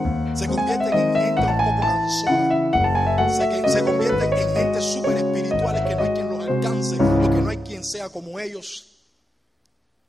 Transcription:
X:1
M:3/4
L:1/16
Q:1/4=130
K:C#m
V:1 name="Grand piano"
f4- f g f e d2 e2 | f a g2 a4 f2 e2 | f a g e f2 e2 d B c A | B d c2 d4 c4 |
d f e c d4 ^B4 | [C,,G,,E,G,CEc]2 z8 z2 |]
V:2 name="Grand piano" clef=bass
D,,4 [G,^B,]4 [D,G,B,]4 | A,,,4 [E,E]4 [C,E,E]4 | F,,,4 [A,F]4 [C,A,F]4 | G,,,4 [G,F]4 [C,G,F]4 |
G,,,4 [G,F]4 [^B,,G,F]4 | z12 |]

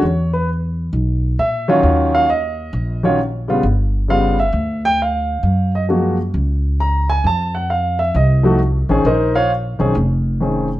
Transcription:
X:1
M:4/4
L:1/8
Q:"Swing" 1/4=133
K:Bbm
V:1 name="Grand piano"
d =B z4 =e d- | d f e3 d z2 | z2 f =e2 =g f2- | f e z4 b a |
=a g f =e _e2 z2 | [EBce] [Fcdf] z6 |]
V:2 name="Grand piano"
z6 z [E,^F,D=F]- | [E,^F,D=F]2 z3 [E,G,DF] z [D,=G,_CF] | z2 [^C,=G,=B,F] z4 z | z2 [F,A,B,G] z4 z |
z4 z [F,=A,EG] z [E,CD_A] | z3 [E,CDA] z2 [E,CDA] z |]
V:3 name="Upright bass" clef=bass
=E,,4 =B,,,2 _B,,2 | E,,4 B,,,4 | =G,,,4 =D,,4 | G,,4 D,,4 |
F,,4 C,,3 =A,,, | B,,,3 _C,, F,,,4 |]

